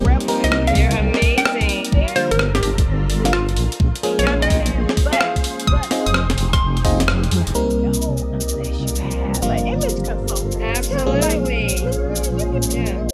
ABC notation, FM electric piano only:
X:1
M:4/4
L:1/16
Q:"Swing 16ths" 1/4=128
K:Cm
V:1 name="FM electric piano"
[G,B,CEG]2 [G,B,CEB]12- [G,B,CEB]2 | z2 [D,F,G,B,F] z8 [D,F,G,B,F] z4 | z2 [F,A,B,_DA]12- [F,A,B,DA]2 | z2 [CEFAe] z6 z [CEFAe] z4 z |
[G,B,CEB]16 | [D,F,G,B,F]12- [D,F,G,B,F]2 [F,A,B,_DA]2- | [F,A,B,_DA]16 |]